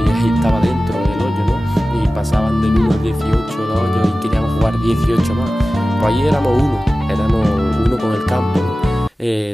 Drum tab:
HH |x-x-x-x-x-x-x-x-|x-x-x-x-x-x-x-x-|x-x-x-x-x-x-x-x-|x-x-x-x-x-x-x-x-|
SD |----o-------o---|----o-------o--o|----o----o--o---|----o----o--o---|
BD |o--o---o--o---o-|o--o---o------o-|o--o---o------o-|o--o---o------o-|